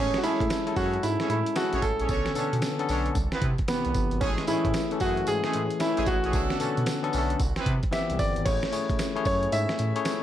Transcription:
Already playing: analog synth bass A1, tine electric piano G#3 C#4 E4 A4, grand piano C#4, horn section C#4 G#4 A4 C#5
0.14 grand piano F#4, snare, closed hi-hat
0.23 analog synth bass A2, tine electric piano G#3 C#4 E4 A4, horn section C#4 G#4 A4 C#5, grand piano E4, closed hi-hat, tambourine
0.40 analog synth bass A2, kick, closed hi-hat
0.50 snare, closed hi-hat, tambourine
0.66 tine electric piano C#4 E4 G#4 A4, closed hi-hat
0.76 analog synth bass F#2, horn section C#4 G#4 A4 C#5, grand piano F#4, kick, open hi-hat, tambourine
0.93 closed hi-hat
1.03 analog synth bass G#2, grand piano E4, closed hi-hat, tambourine
1.20 horn section C#4 G#4 A4 C#5, snare, closed hi-hat
1.30 analog synth bass A2, grand piano E4, closed hi-hat
1.46 closed hi-hat
1.56 tine electric piano C#4 E4 G#4 A4, grand piano F#4, snare, closed hi-hat, tambourine
1.73 analog synth bass A1, horn section C#4 G#4 A4 C#5, closed hi-hat
1.82 analog synth bass A1, grand piano A4, kick, closed hi-hat, tambourine
1.99 analog synth bass A#1, horn section C#4 G#4 A4 C#5, closed hi-hat
2.09 analog synth bass B1, tine electric piano D3 B3 C#4 A4, horn section C#4 D4 A4 C#5, kick, closed hi-hat, tambourine
2.26 snare, closed hi-hat
2.35 analog synth bass B2, tine electric piano D3 B3 C#4 A4, horn section C#4 D4 A4 C#5, closed hi-hat, tambourine
2.53 analog synth bass B2, closed hi-hat
2.62 snare, closed hi-hat, tambourine
2.79 tine electric piano D3 B3 C#4 A4, closed hi-hat
2.89 analog synth bass B1, horn section C#4 D4 A4 C#5, open hi-hat, tambourine
3.06 closed hi-hat
3.15 analog synth bass C2, kick, closed hi-hat, tambourine
3.32 horn section B3 C4 E4 B4, snare, closed hi-hat
3.42 analog synth bass C3, kick, closed hi-hat
3.58 kick, closed hi-hat
3.68 tine electric piano C3 E3 B3 G4, grand piano B3, snare, closed hi-hat, tambourine
3.85 analog synth bass C2, closed hi-hat
3.94 analog synth bass G1, kick, closed hi-hat, tambourine
4.11 analog synth bass G#1, closed hi-hat
4.21 analog synth bass A1, tine electric piano E3 A3 C#4 G#4, horn section G#3 A3 C#4 G#4, grand piano C#4, kick, closed hi-hat, tambourine
4.38 snare, closed hi-hat
4.47 analog synth bass A2, tine electric piano E3 A3 C#4 G#4, horn section G#3 A3 C#4 G#4, grand piano E4, closed hi-hat, tambourine
4.65 analog synth bass A2, kick, closed hi-hat
4.74 snare, closed hi-hat, tambourine
4.91 tine electric piano E3 A3 C#4 A4, closed hi-hat
5.00 analog synth bass F#2, horn section G#3 A3 C#4 G#4, grand piano F#4, kick, open hi-hat, tambourine
5.17 closed hi-hat
5.27 analog synth bass G#2, grand piano G#4, closed hi-hat, tambourine
5.44 horn section G#3 A3 C#4 G#4, snare, closed hi-hat
5.53 analog synth bass A2, closed hi-hat
5.70 closed hi-hat
5.80 tine electric piano E3 A3 C#4 E4, grand piano E4, snare, closed hi-hat, tambourine
5.97 analog synth bass A1, horn section G#3 A3 C#4 G#4, closed hi-hat
6.06 grand piano F#4, kick, closed hi-hat, tambourine
6.24 analog synth bass A#1, horn section G#3 A3 C#4 G#4, closed hi-hat
6.33 analog synth bass B1, tine electric piano D3 B3 C#4 A4, horn section A3 C#4 D4 A4, kick, closed hi-hat, tambourine
6.50 snare, closed hi-hat
6.59 analog synth bass B2, tine electric piano D3 B3 C#4 A4, horn section A3 C#4 D4 A4, closed hi-hat, tambourine
6.77 analog synth bass B2, closed hi-hat
6.86 snare, closed hi-hat, tambourine
7.03 tine electric piano D3 B3 C#4 A4, closed hi-hat
7.13 analog synth bass B1, horn section A3 C#4 D4 A4, open hi-hat, tambourine
7.30 closed hi-hat
7.39 analog synth bass C2, kick, closed hi-hat, tambourine
7.56 horn section B3 C4 E4 B4, snare, closed hi-hat
7.66 analog synth bass C3, kick, closed hi-hat
7.83 kick, closed hi-hat
7.91 tine electric piano E3 B3 C4 G4, grand piano E5, snare, closed hi-hat, tambourine
8.10 analog synth bass C2, closed hi-hat
8.19 analog synth bass G1, grand piano D5, kick, open hi-hat, tambourine
8.36 analog synth bass G#1, closed hi-hat
8.45 analog synth bass A1, tine electric piano A3 C#4 E4 G#4 C#5, grand piano C#5, kick, closed hi-hat, crash, tambourine
8.63 snare, closed hi-hat
8.72 analog synth bass A2, tine electric piano A3 C#4 E4 G#4 C#5, closed hi-hat, tambourine
8.90 analog synth bass A2, kick, closed hi-hat
8.99 snare, closed hi-hat, tambourine
9.15 tine electric piano A3 C#4 E4 G#4 C#5, closed hi-hat
9.25 analog synth bass F#2, grand piano C#5, kick, open hi-hat, tambourine
9.43 closed hi-hat
9.52 analog synth bass G#2, grand piano E5, closed hi-hat, tambourine
9.69 snare, closed hi-hat
9.79 analog synth bass A2, closed hi-hat
9.95 tine electric piano A3 C#4 E4 G#4 C#5, closed hi-hat
10.05 snare, closed hi-hat, tambourine

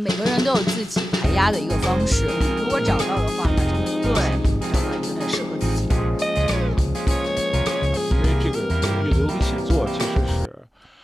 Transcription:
0.09 snare
0.25 snare
0.38 snare
0.54 snare
0.67 snare
0.96 snare
1.13 snare
1.23 fingered electric bass F1, tine electric piano F3 G#3 C4 D#4 G#4, clean electric guitar F3 C4 D#4 G#4, kick, closed hi-hat
1.42 closed hi-hat
1.53 muted clean electric guitar stroke, closed hi-hat
1.70 fingered electric bass G#1, clean electric guitar F3 C4 D#4 G#4, closed hi-hat
1.82 fingered electric bass F1, clean electric guitar F3 C4 D#4 G#4, alto saxophone C5, cross-stick, closed hi-hat
1.99 closed hi-hat
2.11 fingered electric bass G#1, alto saxophone A#4, muted clean electric guitar stroke, kick, closed hi-hat
2.28 clean electric guitar F3 C4 D#4 G#4, cross-stick, closed hi-hat
2.40 tine electric piano F3 G#3 C4 D#4 G#4, clean electric guitar F3 C4 D#4 G#4, kick, closed hi-hat
2.57 closed hi-hat
2.70 muted clean electric guitar stroke, muted fingered electric bass stroke, closed hi-hat
2.86 fingered electric bass G1, clean electric guitar F3 C4 D#4 A#4, closed hi-hat
2.99 clean electric guitar F3 C4 D#4 G#4, alto saxophone G#4, cross-stick, closed hi-hat
3.16 fingered electric bass G#1, closed hi-hat
3.27 muted clean electric guitar stroke, open hi-hat
3.45 fingered electric bass E1, clean electric guitar F3 C4 D#4 A#4, alto saxophone D#4, kick, closed hi-hat
3.57 fingered electric bass F1, tine electric piano F3 G#3 C4 D#4 G4, clean electric guitar F3 C4 D#4 A#4, kick, closed hi-hat
3.65 tine electric piano G#4
3.74 closed hi-hat
3.86 muted clean electric guitar stroke, closed hi-hat
4.02 fingered electric bass G#1, clean electric guitar F3 C4 D#4 A#4, closed hi-hat
4.15 fingered electric bass C2, clean electric guitar F3 C4 D#4 G#4, cross-stick, closed hi-hat
4.32 closed hi-hat
4.45 fingered electric bass G#1, muted clean electric guitar stroke, kick, closed hi-hat
4.61 clean electric guitar F3 C4 D#4 G#4, cross-stick, closed hi-hat
4.74 tine electric piano F3 G#3 C4 D#4 G#4, clean electric guitar F3 C4 D#4 A#4, kick, closed hi-hat
4.91 cross-stick
5.03 muted clean electric guitar stroke, closed hi-hat
5.20 clean electric guitar F3 C4 D#4 G#4, closed hi-hat
5.32 muted clean electric guitar stroke, cross-stick, closed hi-hat
5.60 fingered electric bass A1, clean electric guitar F3 C4 D#4 G#4, open hi-hat
5.78 muted clean electric guitar stroke, closed hi-hat
5.90 fingered electric bass A#1, tine electric piano F3 G#3 A#3 C#4 G4, clean electric guitar G#3 C#4 F4 G#4, kick, closed hi-hat
5.99 tine electric piano G#4
6.19 alto saxophone D#5, muted clean electric guitar stroke, closed hi-hat
6.35 fingered electric bass C#2, clean electric guitar G#3 C#4 F4 G#4, closed hi-hat
6.48 fingered electric bass A#1, clean electric guitar G#3 C#4 F4 G#4, cross-stick, closed hi-hat
6.78 fingered electric bass C#2, muted clean electric guitar stroke, kick, closed hi-hat
6.95 clean electric guitar G#3 C#4 F4 G#4, cross-stick, closed hi-hat
7.06 tine electric piano F3 G#3 A#3 C#4 G#4, clean electric guitar G#3 C#4 F4 G#4, kick, closed hi-hat
7.11 alto saxophone C#5
7.24 cross-stick, closed hi-hat
7.36 muted clean electric guitar stroke, muted fingered electric bass stroke, closed hi-hat
7.53 fingered electric bass C2, clean electric guitar G#3 C#4 F4 A#4, closed hi-hat
7.66 clean electric guitar G#3 C#4 F4 G#4, muted fingered electric bass stroke, cross-stick, closed hi-hat
7.82 fingered electric bass C#2, closed hi-hat
7.94 alto saxophone G#4, muted clean electric guitar stroke, open hi-hat
8.11 fingered electric bass B1, clean electric guitar G#3 C#4 F4 A#4, kick, closed hi-hat
8.23 fingered electric bass C2, tine electric piano E3 G3 A#3 C4 F#4, clean electric guitar G3 A#3 E4 A#4, kick, closed hi-hat
8.32 tine electric piano G4
8.41 closed hi-hat
8.53 alto saxophone A#4, muted clean electric guitar stroke, closed hi-hat
8.70 fingered electric bass E2, clean electric guitar G3 A#3 E4 A#4, closed hi-hat
8.82 fingered electric bass G2, clean electric guitar G3 A#3 E4 G4, cross-stick, closed hi-hat
9.11 fingered electric bass E2, muted clean electric guitar stroke, kick, closed hi-hat
9.28 clean electric guitar G3 A#3 E4 G4, closed hi-hat
9.40 tine electric piano E3 G3 A#3 C4 G4, clean electric guitar G3 A#3 E4 A#4, kick, closed hi-hat
9.58 closed hi-hat
9.70 tine electric piano F5, muted clean electric guitar stroke, kick, closed hi-hat
9.86 clean electric guitar G3 A#3 E4 G4, closed hi-hat
9.99 clean electric guitar G3 A#3 E4 G4, tine electric piano G4 A#4 G5, cross-stick, closed hi-hat
10.16 tine electric piano C5, kick, closed hi-hat
10.27 fingered electric bass E1, tine electric piano A#5, muted clean electric guitar stroke, open hi-hat

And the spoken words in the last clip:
每个人都有自己排压的一个方式，如果找到的话，那真的是恭喜你了。找到一个呃适合自己的就很好。啊，因为这个阅读和写作其实是。